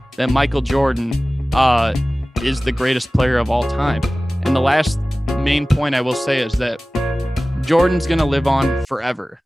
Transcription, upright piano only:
0.28 0.52 F4 medium
0.28 0.52 A#4 medium
0.28 0.52 C#5 medium
1.11 1.35 F4 medium
1.11 1.36 A#4 medium
1.11 1.36 C#5 medium
1.94 2.19 F4 medium
1.94 2.19 A#4 medium
1.94 2.19 C#5 loud
2.78 3.02 F4 medium
2.78 3.03 A#4 medium
2.78 3.03 C#5 loud
3.62 3.86 F4 medium
3.62 3.86 G#4 medium
3.62 3.86 C#5 loud
4.45 4.69 F4 medium
4.45 4.69 G#4 medium
4.45 4.70 C#5 loud
5.28 5.52 F4 medium
5.28 5.53 G#4 medium
5.28 5.53 C#5 medium
6.12 6.36 F4 medium
6.12 6.36 G#4 medium
6.12 6.36 C#5 loud
6.95 7.19 F4 medium
6.95 7.19 A#4 medium
6.95 7.20 C#5 loud
7.78 8.02 F4 medium
7.78 8.03 A#4 medium
7.78 8.03 C#5 loud
8.62 8.85 F4 medium
8.62 8.85 A#4 medium
8.62 8.85 C#5 loud

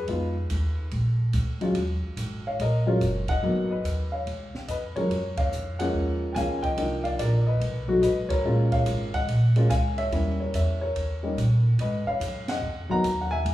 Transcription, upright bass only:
0.08 0.49 F2 medium
0.50 0.91 D#2 medium
0.92 1.32 A#1 medium
1.33 1.74 D2 medium
1.75 2.01 D#2 medium
2.03 muted upright bass stroke soft
2.17 2.58 G#1 medium
2.59 3.00 A#1 medium
3.01 3.42 F#1 medium
3.43 3.83 G#1 medium
3.84 4.25 D#2 medium
4.26 4.52 C#2 medium
4.54 muted upright bass stroke soft
4.68 4.94 F2 medium
4.95 muted upright bass stroke soft
5.09 5.50 F#2 medium
5.51 5.92 F2 medium
5.93 6.34 D#2 medium
6.36 6.76 C#2 medium
6.77 7.18 C2 medium
7.19 7.60 A#1 medium
7.60 8.01 B1 medium
8.02 8.43 G#1 medium
8.44 8.85 A#1 medium
8.86 9.27 G#1 medium
9.27 9.68 A#1 medium
9.70 10.10 C#2 medium
10.11 10.52 D#2 medium
10.54 10.94 E2 medium
10.95 11.36 D#2 medium
11.37 11.78 A#2 medium
11.78 12.04 G#2 medium
12.06 muted upright bass stroke soft
12.20 12.61 F#2 medium
12.62 12.88 F2 medium
12.90 muted upright bass stroke soft
13.04 13.44 D#2 medium
13.45 13.53 C#2 medium

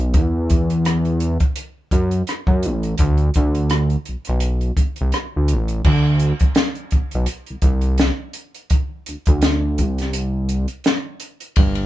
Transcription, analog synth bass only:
0.00 0.17 B1 medium
0.15 1.38 E2 loud
1.92 2.23 F#2 medium
2.48 2.67 F#2 medium
2.66 2.95 A1 loud
3.00 3.30 D2 loud
3.37 3.96 D2 medium
4.09 4.16 B1 soft
4.29 4.71 B1 medium
4.78 4.86 C2 soft
5.01 5.13 C2 medium
5.36 5.54 D2 medium
5.53 5.82 A1 loud
5.86 6.33 D2 loud
6.42 6.48 B1 soft
6.94 7.01 B1 soft
7.15 7.27 B1 medium
7.50 7.56 C2 soft
7.64 8.11 C2 loud
9.09 9.16 D2 soft
9.28 9.82 D2 medium
9.80 10.67 C2 medium
11.58 11.86 G1 loud

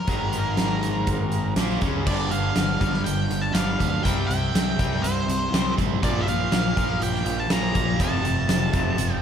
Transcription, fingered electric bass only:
0.07 1.53 G#1 medium
1.56 1.80 A#1 loud
1.82 2.05 C#2 medium
2.07 2.27 G1 medium
2.31 2.51 G1 medium
2.56 2.77 G1 medium
2.81 3.01 G1 medium
3.07 3.27 G1 medium
3.30 3.51 G1 medium
3.54 3.75 G1 medium
3.80 4.00 D2 medium
4.05 4.25 C2 medium
4.29 4.50 C2 medium
4.54 4.75 C2 medium
4.79 4.99 C2 medium
5.03 5.24 C2 loud
5.28 5.48 C2 medium
5.53 5.73 C2 medium
5.78 5.98 A1 medium
6.03 6.23 A#1 medium
6.28 6.48 A#1 medium
6.53 6.73 A#1 medium
6.77 6.97 A#1 medium
7.02 7.22 A#1 medium
7.26 7.46 A#1 loud
7.51 7.71 A#1 loud
7.75 7.95 A#1 medium
8.00 8.20 F1 medium
8.24 8.44 F1 medium
8.49 8.69 F1 medium
8.73 8.94 F1 medium
8.99 9.19 F1 medium

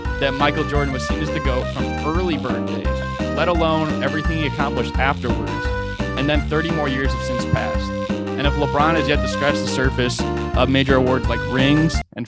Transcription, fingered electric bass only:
0.05 0.33 G1 loud
0.40 0.68 B1 medium
0.74 1.03 D2 medium
1.10 1.38 D2 medium
1.45 1.73 C2 medium
1.79 2.07 D#2 medium
2.14 2.42 G2 medium
2.50 2.78 G2 medium
2.84 3.12 C2 medium
3.19 3.47 D#2 medium
3.54 3.82 G2 medium
3.90 4.18 G2 medium
4.24 4.52 A#1 loud
4.59 4.87 D2 medium
4.94 5.31 F2 medium
5.29 5.57 G#1 medium
5.64 5.92 G1 loud
5.99 6.27 B1 medium
6.35 6.62 D2 medium
6.70 6.98 D2 medium
7.04 7.32 C2 loud
7.39 7.67 D#2 medium
7.74 8.02 G2 medium
8.09 8.37 G2 medium
8.44 8.72 C2 medium
8.79 9.07 D#2 medium
9.14 9.42 G2 medium
9.49 9.77 G2 medium
9.84 10.12 A#1 loud
10.19 10.47 D2 medium
10.54 10.82 F2 medium
10.89 11.17 F2 medium
11.24 11.52 G1 loud
11.59 11.87 B1 medium
11.93 12.02 D2 medium

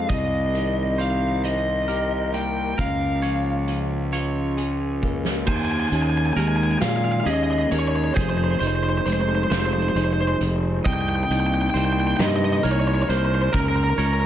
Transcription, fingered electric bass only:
0.10 2.74 C2 medium
2.78 5.47 C#2 medium
5.47 5.86 D#2 medium
5.92 6.31 D#2 medium
6.36 6.75 D#2 medium
6.81 7.20 A#2 medium
7.26 7.65 D#2 medium
7.71 8.10 D#2 medium
8.16 8.55 F1 medium
8.61 9.00 F1 medium
9.06 9.45 F1 medium
9.51 9.89 F1 medium
9.95 10.34 F1 medium
10.40 10.79 F1 medium
10.85 11.24 C2 medium
11.30 11.68 C2 medium
11.74 12.13 C2 medium
12.19 12.58 G2 medium
12.64 13.03 C2 medium
13.09 13.48 C2 medium
13.54 13.92 C#2 medium
13.98 14.25 C#2 medium

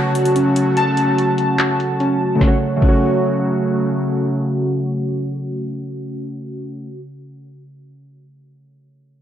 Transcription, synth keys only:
0.00 1.58 F#4 loud
0.00 0.76 A5 loud
0.36 1.99 C#4 medium
0.77 2.41 A5 loud
1.59 2.41 F#4 medium
2.00 2.40 C#4 medium
2.35 2.49 A3 medium
2.41 2.53 C#4 medium
2.47 2.56 F#4 medium
2.76 6.88 A3 medium
2.82 6.94 C#4 medium
2.88 7.00 F#4 medium

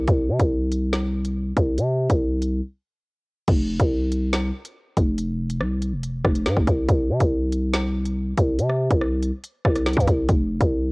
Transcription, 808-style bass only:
0.08 0.30 C2 loud
0.29 0.39 C3 loud
0.40 1.53 C2 loud
1.57 1.79 C2 loud
1.78 2.08 C3 loud
2.10 2.61 C2 loud
3.48 3.79 F1 loud
3.80 4.51 C2 loud
4.97 5.62 F1 loud
5.61 5.94 C2 loud
5.93 6.23 F1 loud
6.25 6.47 F1 loud
6.46 6.56 G#2 loud
6.57 6.67 F1 loud
6.67 6.88 C2 loud
6.88 7.11 C2 loud
7.10 7.20 C3 loud
7.20 8.33 C2 loud
8.37 8.60 C2 loud
8.59 8.89 C3 loud
8.91 9.31 C2 loud
9.65 9.96 C2 loud
9.97 10.07 G2 loud
10.08 10.28 C2 loud
10.29 10.60 F1 loud
10.61 10.92 C2 loud

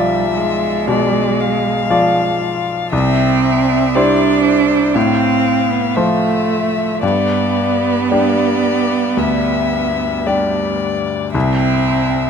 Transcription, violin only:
0.00 0.88 E5 soft
0.89 1.42 D5 soft
1.40 2.92 F5 soft
2.92 3.43 E5 soft
3.44 3.96 E5 soft
3.95 4.43 D5 soft
4.44 4.96 C5 soft
4.94 5.97 F5 soft
5.95 7.02 E5 soft
7.03 7.99 D5 soft
8.12 9.20 D5 soft
9.19 10.28 E5 soft
10.26 11.34 D5 soft
11.35 12.29 E5 soft

